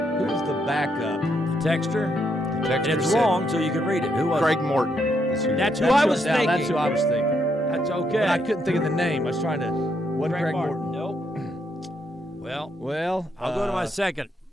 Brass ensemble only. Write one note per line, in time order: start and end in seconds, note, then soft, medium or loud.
0.00 1.20 G2 medium
0.00 1.20 E3 medium
0.00 1.20 D4 medium
0.00 1.21 A4 medium
1.23 4.94 A2 medium
1.23 4.94 E3 medium
1.23 8.55 C4 medium
1.23 4.94 G4 medium
4.97 8.55 D2 medium
4.97 8.55 D3 medium
4.97 8.55 F4 medium
8.72 12.97 A2 medium
8.72 12.98 E3 medium
8.72 12.97 C4 medium
8.72 12.97 G4 medium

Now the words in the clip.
Who was the backup? The texture. The texture. And it's said wrong, so you can read it. Who was Craig it? Morton is who. That's who That's I was now, thinking. That's who I was thinking. That's okay. But I couldn't think of the name. I was trying to. What Craig, Greg Martin. Morton? Nope. Well, Well, I'll go to my uh, second,